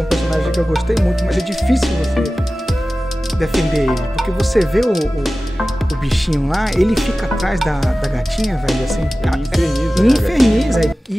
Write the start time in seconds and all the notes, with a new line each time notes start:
Already playing: E4 A#4 E5
0.11 A#1 C5, snare, closed hi-hat
0.33 closed hi-hat
0.45 A#3 F4 D5
0.54 closed hi-hat
0.76 closed hi-hat, low woodblock
0.97 D5, kick, closed hi-hat
1.18 closed hi-hat
1.31 snare
1.40 E5, closed hi-hat
1.52 closed hi-hat
1.54 closed hi-hat
1.58 C2 F5, closed hi-hat
1.83 C#5, snare, closed hi-hat
1.96 D5
2.04 closed hi-hat
2.17 A#3 F4 D5
2.26 closed hi-hat
2.38 kick
2.47 closed hi-hat
2.59 closed hi-hat
2.68 F1 C5, kick, closed hi-hat
2.90 closed hi-hat
3.11 closed hi-hat
3.24 closed hi-hat
3.26 E1, closed hi-hat
3.30 kick, closed hi-hat
3.54 F1 E5, snare, closed hi-hat
3.76 closed hi-hat
3.88 A3 F4 C5
3.97 D#5, closed hi-hat
4.01 D5
4.18 C5, closed hi-hat, low woodblock
4.40 kick, closed hi-hat
4.61 closed hi-hat
4.83 closed hi-hat
4.95 closed hi-hat
4.97 closed hi-hat
5.01 F1, closed hi-hat
5.26 snare, closed hi-hat
5.47 closed hi-hat
5.60 A3 F4 C5
5.68 F1, closed hi-hat
5.81 kick
5.90 closed hi-hat
6.11 E1, kick, closed hi-hat
6.33 closed hi-hat
6.54 closed hi-hat
6.67 closed hi-hat
6.68 closed hi-hat
6.73 B4, kick, closed hi-hat
6.97 E1 C#5, snare, closed hi-hat
7.18 closed hi-hat
7.31 G#3 E4 B4
7.40 closed hi-hat
7.61 closed hi-hat, low woodblock
7.83 D#5, kick, closed hi-hat
8.04 closed hi-hat
8.26 E1 E5, closed hi-hat
8.38 closed hi-hat
8.40 closed hi-hat
8.44 G5, closed hi-hat
8.52 F#5
8.68 E5, snare, closed hi-hat
8.90 G#3 E4 B4, closed hi-hat
9.02 kick
9.11 E1, closed hi-hat
9.24 kick
9.33 closed hi-hat
9.45 closed hi-hat
9.54 A1 A3 E4 A4 C5, kick, closed hi-hat, crash
9.76 closed hi-hat
9.97 closed hi-hat
10.10 closed hi-hat
10.11 closed hi-hat
10.16 kick, closed hi-hat
10.40 A1 E5, snare, closed hi-hat
10.61 closed hi-hat
10.74 C4 A4 E5
10.83 closed hi-hat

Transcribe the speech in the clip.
um personagem que eu gostei muito, mas é difícil você defender ele. Porque você vê o, o, o bichinho lá, ele fica atrás da, da gatinha, velho, assim. Ele ah, inferniza, é, né, a Inferniza, gatinha,